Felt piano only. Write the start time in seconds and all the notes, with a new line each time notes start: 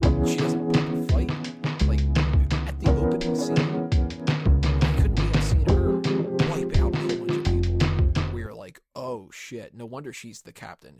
0.02 E3 B3 C#4 G#4
0.54 E3 B3
0.59 C#4 G#4
2.84 E3 B3 C#4 A#4
3.38 E3 B3 C#4
3.42 G#4
5.67 F3 G#3 C4 G4
6.19 F3 G#3
6.24 C4 G4